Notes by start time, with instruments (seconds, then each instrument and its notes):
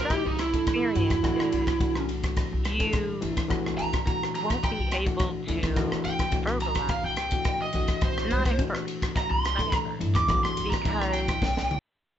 Already playing: reed electric piano E3 A3 D4 F#4
0.00 lead electric guitar A#4
0.10 lead electric guitar G4, muted upright bass stroke, kick, cross-stick, ride
0.25 upright bass C2, lead electric guitar D#4
0.39 lead electric guitar E4, cross-stick, ride
0.53 reed electric piano E3 A3 D4 A4, kick, ride
0.67 kick, cross-stick, ride
0.95 upright bass G2, reed electric piano E3 A3 D4 F#4, ride
1.10 upright bass E2, kick, cross-stick, ride
1.23 upright bass C2, reed electric piano E3 A3 D4 F#4, kick, cross-stick, ride
1.39 muted upright bass stroke, cross-stick
1.52 upright bass C2, ride
1.67 kick, cross-stick, ride
1.79 reed electric piano E3 A3 D4 F#4, kick, ride
1.95 cross-stick
2.09 ride
2.23 kick, cross-stick, ride
2.37 kick, cross-stick, ride
2.52 upright bass C2
2.65 cross-stick, ride
2.79 reed electric piano E3 A3 D4 A4, kick, ride
2.93 kick, cross-stick, ride
3.21 upright bass C2, reed electric piano E3 A3 D4 E4, ride
3.37 muted upright bass stroke, kick, cross-stick, ride
3.48 upright bass C2, reed electric piano E3 A3 D4 F#4, kick, cross-stick, ride
3.66 cross-stick
3.78 upright bass C2, lead electric guitar A#5, ride
3.93 kick, cross-stick, ride
4.06 reed electric piano E3 A3 D4 F#4, lead electric guitar A#5, kick, ride
4.23 cross-stick
4.35 lead electric guitar A#5, ride
4.50 kick, cross-stick, ride
4.63 lead electric guitar G5, muted upright bass stroke, kick, cross-stick, ride
4.78 upright bass C2
4.91 cross-stick, ride
5.06 reed electric piano E3 A3 D4 F#4, kick, ride
5.19 kick, cross-stick, ride
5.47 upright bass D2, reed electric piano E3 A3 D4 E4, ride
5.63 upright bass B1, kick, cross-stick, ride
5.75 upright bass D2, reed electric piano E3 A3 D4 F#4, kick, cross-stick, ride
5.91 muted upright bass stroke, cross-stick
6.04 upright bass C2, lead electric guitar G5, ride
6.19 kick, cross-stick, ride
6.31 reed electric piano E3 A3 D4 F#4, kick, ride
6.47 cross-stick
6.60 lead electric guitar A#5, ride
6.75 kick, cross-stick, ride
6.89 lead electric guitar F5, kick, cross-stick, ride
7.03 upright bass C2, lead electric guitar G5
7.16 cross-stick, ride
7.31 reed electric piano E3 A3 D4 F#4, kick, ride
7.44 kick, cross-stick, ride
7.62 lead electric guitar D#5
7.73 upright bass C2, reed electric piano E3 A3 D4 F#4, ride
7.88 muted upright bass stroke, kick, cross-stick, ride
8.01 upright bass C2, lead electric guitar C5, kick, cross-stick, ride
8.18 cross-stick
8.30 upright bass C2, ride
8.45 kick, cross-stick, ride
8.58 reed electric piano E3 A3 D4 F#4, kick, ride
8.75 cross-stick
8.88 ride
9.02 kick, cross-stick, ride
9.16 lead electric guitar A#5, muted upright bass stroke, kick, cross-stick, ride
9.30 upright bass C2, lead electric guitar C6
9.45 cross-stick, ride
9.58 reed electric piano E3 A3 D4 A4, kick, ride
9.72 kick, cross-stick, ride
9.99 upright bass G2, reed electric piano E3 A3 D4 E4, ride
10.15 upright bass E2, lead electric guitar D6, kick, cross-stick, ride
10.28 upright bass C2, reed electric piano E3 A3 D4 F#4, kick, cross-stick, ride
10.43 lead electric guitar C6, muted upright bass stroke, cross-stick
10.57 upright bass C2, ride
10.70 lead electric guitar A#5, kick, cross-stick, ride
10.84 reed electric piano E3 A3 D4 E4, kick, ride
11.02 cross-stick
11.13 lead electric guitar G5, ride
11.28 kick, cross-stick, ride
11.42 upright bass C2, kick, snare
11.57 upright bass C2, snare
11.71 mid tom